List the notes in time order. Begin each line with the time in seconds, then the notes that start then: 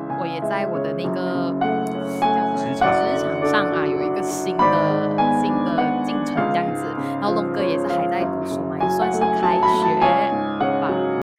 Already playing: C#2 C#3 E3 G#4 E5
0.10 C#3 G#5
0.42 G#3 E5
0.58 E5
0.74 C#3 C#5
1.04 F#1 F#2
1.34 C#3
1.61 A3 F#5
1.95 C#4
2.22 A3 G#5
2.54 C#4
2.81 F#1 F#2 D5 F#5
3.13 D3
3.41 D4 A4 D5
3.72 F#4
4.01 D4
4.31 F#4
4.59 G#1 G#2 D5 B5
4.90 G#3
5.18 B3 G#5
5.49 D4
5.78 B3 F#5
6.08 D4
6.37 C#2 G#4 F5
6.68 G#2
6.97 C#3
7.28 F3
7.58 C#3 C#5
7.89 F3 F5
8.21 F#1 F#2
8.51 C#3
8.80 F#3 G#5
9.02 F#5
9.13 A3
9.21 G#5
9.43 F#3 A5
9.63 B5
9.72 A3
9.82 A5
10.02 C#2 C#5 G#5
10.32 G#2
10.60 C#3 C#5 F#5
10.89 F#3
11.18 C#3